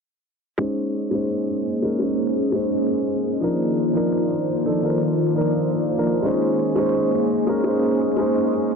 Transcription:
0.58 1.09 G#3 medium
0.58 6.20 A#3 medium
0.58 1.10 C#4 medium
0.58 3.39 C#4 medium
0.58 1.11 D#4 medium
0.58 3.39 G#4 medium
0.58 8.76 C5 medium
0.58 1.11 C5 medium
0.58 3.39 D#5 medium
0.58 closed hi-hat medium
0.77 closed hi-hat medium
0.95 closed hi-hat medium
1.11 1.80 G#3 medium
1.11 1.81 C#4 medium
1.11 1.81 D#4 medium
1.11 1.82 C5 medium
1.11 closed hi-hat medium
1.30 closed hi-hat medium
1.48 closed hi-hat medium
1.65 closed hi-hat medium
1.82 1.98 G#3 medium
1.82 1.98 C#4 medium
1.82 1.99 D#4 medium
1.82 1.99 A#4 medium
1.82 closed hi-hat medium
1.99 2.50 G#3 medium
1.99 2.51 C#4 medium
1.99 2.52 D#4 medium
1.99 2.52 C5 medium
1.99 closed hi-hat medium
2.18 closed hi-hat medium
2.36 closed hi-hat medium
2.52 3.39 G#3 medium
2.52 3.39 C#4 medium
2.52 3.40 D#4 medium
2.52 3.40 C5 medium
2.52 closed hi-hat medium
2.71 closed hi-hat medium
2.89 closed hi-hat medium
3.06 closed hi-hat medium
3.24 closed hi-hat medium
3.40 6.21 D#3 medium
3.40 3.92 F3 medium
3.40 3.92 D4 medium
3.40 3.93 D#4 medium
3.40 6.21 F4 medium
3.40 3.93 A#4 medium
3.40 6.21 D5 medium
3.40 closed hi-hat medium
3.59 closed hi-hat medium
3.77 closed hi-hat medium
3.93 4.62 F3 medium
3.93 4.63 D4 medium
3.93 4.63 D#4 medium
3.93 4.64 A#4 loud
3.93 closed hi-hat medium
4.12 closed hi-hat medium
4.30 closed hi-hat medium
4.47 closed hi-hat medium
4.64 4.80 F3 medium
4.64 4.81 D4 medium
4.64 4.81 D#4 medium
4.64 4.81 A4 medium
4.64 closed hi-hat medium
4.81 5.33 F3 medium
4.81 5.34 D4 medium
4.81 5.34 D#4 medium
4.81 5.35 A#4 medium
4.81 closed hi-hat medium
5.00 closed hi-hat medium
5.18 closed hi-hat medium
5.34 5.95 F3 medium
5.34 5.96 D4 medium
5.34 5.96 D#4 medium
5.34 5.97 A#4 medium
5.34 closed hi-hat medium
5.53 closed hi-hat medium
5.71 closed hi-hat medium
5.89 closed hi-hat medium
5.97 6.22 F3 medium
5.97 6.22 D4 medium
5.97 6.22 D#4 medium
5.97 6.22 A#4 medium
6.06 closed hi-hat medium
6.23 6.74 G#3 medium
6.23 8.76 A#3 medium
6.23 6.75 C#4 medium
6.23 8.76 C#4 medium
6.23 6.75 D#4 medium
6.23 8.76 G#4 medium
6.23 6.76 C5 medium
6.23 8.76 D#5 medium
6.23 closed hi-hat medium
6.42 closed hi-hat medium
6.59 closed hi-hat medium
6.76 7.45 G#3 medium
6.76 7.45 C#4 medium
6.76 7.46 D#4 medium
6.76 7.46 C5 loud
6.76 closed hi-hat medium
6.95 closed hi-hat medium
7.12 closed hi-hat medium
7.30 closed hi-hat medium
7.47 7.62 G#3 medium
7.47 7.63 C#4 medium
7.47 7.63 D#4 medium
7.47 7.64 A#4 medium
7.47 closed hi-hat medium
7.64 8.15 G#3 medium
7.64 8.16 C#4 medium
7.64 8.16 D#4 medium
7.64 8.17 C5 medium
7.64 closed hi-hat medium
7.83 closed hi-hat medium
8.01 closed hi-hat medium
8.17 8.76 G#3 medium
8.17 8.76 C#4 medium
8.17 8.76 D#4 medium
8.17 8.76 C5 medium
8.17 closed hi-hat medium
8.36 closed hi-hat medium
8.53 closed hi-hat medium
8.71 closed hi-hat medium

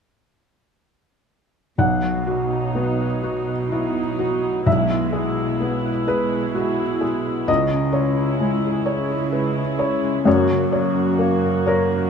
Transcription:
1.78 4.62 B1 soft
1.78 3.06 B2 soft
1.78 4.66 B2 soft
1.78 4.63 F#5 soft
2.03 4.19 F#3 soft
2.27 3.69 F#3 soft
2.27 4.43 B3 soft
2.27 3.69 D#4 soft
2.27 3.04 F#4 soft
2.52 3.95 D#4 soft
2.75 3.52 B3 soft
2.75 3.22 F#4 soft
3.00 3.47 B4 soft
3.23 4.50 B2 soft
3.23 4.00 F#4 soft
3.23 3.70 F#4 soft
3.48 5.84 B4 soft
3.72 4.65 F#3 soft
3.72 4.65 D#4 soft
3.72 4.19 E4 soft
3.72 4.70 F#4 soft
3.96 4.71 D#4 soft
4.19 4.71 F#3 soft
4.19 4.66 F#4 soft
4.44 5.14 B3 soft
4.66 7.44 B1 soft
4.66 5.91 B2 soft
4.66 7.52 B2 soft
4.66 5.13 G#3 soft
4.66 5.13 E4 soft
4.66 6.03 E5 soft
4.91 7.01 G#3 soft
5.13 6.52 G#3 soft
5.13 7.24 B3 soft
5.13 6.52 E4 soft
5.13 5.88 G#4 soft
5.38 6.78 E4 soft
5.60 6.36 B3 soft
5.60 6.08 G#4 soft
5.85 6.31 B4 soft
6.07 7.32 B2 soft
6.07 6.83 G#4 soft
6.07 6.55 G#4 soft
6.07 7.44 B4 soft
6.32 7.52 B4 soft
6.55 7.46 G#3 soft
6.55 7.46 E4 soft
6.55 7.02 F#4 soft
6.55 8.64 G#4 soft
6.79 8.17 E4 soft
7.01 7.94 G#3 soft
7.01 7.48 G#4 soft
7.25 7.52 B3 soft
7.48 10.22 C#2 soft
7.48 10.30 C#3 soft
7.48 8.71 C#3 soft
7.48 10.22 D#5 medium
7.72 9.79 C#4 soft
7.93 10.02 G#3 soft
7.93 9.31 G#3 soft
7.93 9.31 E4 soft
7.93 8.68 C#5 soft
8.18 9.57 E4 soft
8.40 9.14 G#3 soft
8.40 8.86 C#5 soft
8.65 9.10 G#4 soft
8.86 10.10 C#3 soft
8.86 9.60 C#5 soft
8.86 9.33 C#5 soft
9.12 10.31 G#4 soft
9.32 10.24 G#3 soft
9.32 10.24 E4 soft
9.32 9.79 B4 soft
9.32 11.19 C#5 soft
9.58 10.31 E4 soft
9.79 12.09 C#4 soft
9.79 10.26 C#5 soft
10.04 10.30 G#3 soft
10.25 12.09 F#2 soft
10.25 11.51 F#2 soft
10.25 12.09 F#2 soft
10.25 10.71 A#3 soft
10.25 10.72 F#4 soft
10.25 10.71 C#5 soft
10.50 12.09 C#3 soft
10.72 12.09 A#3 soft
10.72 12.09 F#4 soft
10.72 11.48 C#5 soft
10.97 12.09 F#4 soft
11.19 11.95 A#3 soft
11.19 11.67 C#5 soft
11.44 11.91 A#4 soft
11.66 12.09 F#2 soft
11.66 12.09 A#4 medium
11.66 12.09 C#5 soft
11.92 12.09 A#4 soft

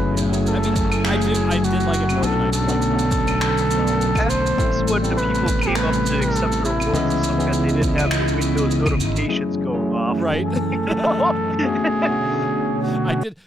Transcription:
0.00 2.18 F#1 medium
0.00 0.29 F#3 medium
0.00 2.20 F#3 medium
0.00 0.29 A3 medium
0.00 2.20 A3 medium
0.00 0.29 C#4 medium
0.00 0.29 E4 medium
0.00 2.20 E4 medium
0.00 0.30 G#4 loud
0.00 0.17 B4 loud
0.00 2.20 G#5 medium
0.17 shaker medium
0.32 0.48 F#3 medium
0.32 0.48 A3 medium
0.32 0.49 C#4 medium
0.32 0.49 E4 medium
0.32 0.49 G#4 medium
0.32 shaker soft
0.47 1.07 A4 medium
0.47 shaker medium
0.63 shaker soft
0.76 kick loud
0.76 shaker medium
0.92 claves medium
0.92 shaker medium
1.05 1.66 G#4 medium
1.05 finger snap medium
1.05 shaker medium
1.21 shaker soft
1.35 shaker medium
1.51 shaker soft
1.64 2.25 F#4 medium
1.64 shaker soft
1.80 shaker soft
1.94 shaker medium
2.09 claves medium
2.09 shaker soft
2.22 4.24 B1 loud
2.22 4.56 D3 medium
2.22 2.64 F#3 medium
2.22 6.90 A3 medium
2.22 2.64 B3 medium
2.22 4.56 B3 medium
2.22 2.64 C#4 medium
2.22 2.65 D4 medium
2.22 2.52 A4 loud
2.22 2.65 A4 medium
2.22 shaker medium
2.53 4.30 A4 loud
2.53 shaker medium
2.68 2.84 F#3 medium
2.68 2.84 B3 medium
2.68 2.84 C#4 medium
2.68 2.84 D4 medium
2.68 2.85 A4 medium
2.68 shaker soft
2.82 shaker medium
2.99 shaker soft
3.11 kick loud
3.11 shaker medium
3.28 claves medium
3.28 shaker soft
3.41 finger snap medium
3.41 shaker medium
3.58 shaker soft
3.71 shaker medium
3.87 shaker medium
4.01 shaker medium
4.15 kick loud
4.15 claves medium
4.15 shaker soft
4.29 4.53 B1 medium
4.29 4.90 C5 loud
4.29 shaker medium
4.46 shaker soft
4.57 6.89 A1 loud
4.57 6.91 C3 medium
4.57 4.99 G3 medium
4.57 6.91 G3 medium
4.57 4.99 A3 medium
4.57 5.00 C4 medium
4.57 5.00 E4 medium
4.57 5.00 A4 loud
4.57 kick loud
4.57 shaker medium
4.88 shaker medium
5.03 5.19 G3 medium
5.03 5.19 B3 medium
5.03 5.19 C4 medium
5.03 5.20 E4 medium
5.03 5.20 A4 medium
5.03 shaker soft
5.17 5.64 B4 loud
5.17 shaker medium
5.35 shaker soft
5.46 kick medium
5.46 shaker medium
5.61 5.78 G4 medium
5.61 claves medium
5.61 shaker soft
5.75 6.23 B4 loud
5.75 finger snap medium
5.75 shaker medium
5.93 shaker soft
6.06 shaker medium
6.21 6.64 A4 loud
6.21 shaker soft
6.36 shaker medium
6.52 shaker soft
6.65 8.66 E4 medium
6.65 shaker medium
6.80 claves medium
6.80 shaker soft
6.93 9.01 C#2 loud
6.93 9.26 C#3 medium
6.93 7.35 E3 medium
6.93 7.35 B3 medium
6.93 9.27 B3 medium
6.93 7.35 C#4 medium
6.93 9.27 E4 medium
6.93 7.35 G#4 medium
6.93 9.27 D#5 medium
6.93 7.35 D#5 medium
6.93 shaker medium
7.10 shaker soft
7.24 shaker medium
7.38 7.54 E3 medium
7.38 7.54 B3 medium
7.38 7.55 C#4 medium
7.38 7.55 D#4 medium
7.38 7.55 G#4 medium
7.38 shaker soft
7.53 shaker medium
7.69 shaker medium
7.82 kick loud
7.82 shaker medium
7.98 claves medium
7.98 shaker soft
8.11 finger snap medium
8.11 shaker medium
8.28 shaker soft
8.42 shaker medium
8.57 shaker soft
8.71 shaker medium
8.86 kick loud
8.86 claves medium
8.86 shaker soft
8.99 9.23 G#1 medium
8.99 shaker medium
9.16 shaker soft
9.28 11.62 F#2 medium
9.28 11.62 E3 medium
9.28 9.70 F#3 medium
9.28 9.70 A3 medium
9.28 13.23 A3 medium
9.28 9.70 C#4 medium
9.28 9.71 E4 medium
9.28 9.71 G#4 medium
9.28 11.62 G#5 medium
9.73 9.89 F#3 medium
9.73 9.90 A3 medium
9.73 9.90 C#4 medium
9.73 9.90 E4 medium
9.73 9.90 G#4 medium
10.47 11.66 A4 loud
11.63 13.23 B2 medium
11.63 13.23 D3 medium
11.63 12.05 A3 medium
11.63 12.05 B3 medium
11.63 12.06 C#4 medium
11.63 12.06 D4 medium
11.63 12.06 F#4 medium
11.63 12.82 G#4 loud
11.63 13.23 C#5 medium
12.09 12.25 A3 medium
12.09 12.25 B3 medium
12.09 12.25 C#4 medium
12.09 12.26 D4 medium
12.09 12.26 F#4 medium
12.82 13.23 F#4 medium

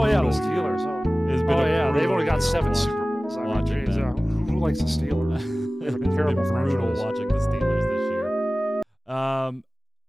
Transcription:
0.09 0.35 D2 loud
0.09 2.56 A3 medium
0.09 2.56 C#4 medium
0.09 2.57 E4 medium
0.09 2.58 F#4 medium
0.13 1.02 F#4 loud
1.05 1.94 E2 medium
1.05 2.32 A4 loud
2.30 2.53 F1 medium
2.30 2.63 B4 medium
2.58 2.85 F#1 loud
2.58 2.68 G#3 soft
2.58 3.83 B3 medium
2.58 3.83 E4 medium
2.58 3.23 G#4 loud
2.63 3.82 A3 medium
2.63 3.84 G#4 medium
3.24 3.82 E4 medium
3.55 3.78 G#1 medium
3.83 4.10 B1 loud
3.83 5.07 A3 medium
3.83 5.07 C#4 medium
3.83 4.47 D#4 medium
3.87 4.48 F#4 medium
4.17 4.41 A1 medium
4.48 4.72 D2 medium
4.48 4.78 D#4 medium
4.48 4.77 B4 medium
4.78 5.03 D#2 loud
4.78 4.98 F#4 medium
4.78 4.97 D#5 medium
4.98 5.29 D#4 medium
4.98 5.28 B4 medium
5.08 5.34 E2 loud
5.08 7.55 B3 medium
5.08 7.56 D4 medium
5.08 7.56 F#4 medium
5.08 7.57 G4 medium
6.05 6.94 F#2 medium
6.05 6.34 A4 medium
6.37 6.69 C#5 medium
6.67 7.31 B4 medium
7.30 7.53 G#1 loud
7.30 7.60 C#5 medium
7.58 7.84 A1 loud
7.58 8.83 A3 medium
7.58 8.83 C#4 medium
7.58 8.83 F4 medium
7.58 8.25 C5 loud
7.62 8.83 G4 medium
8.23 8.83 D#5 loud

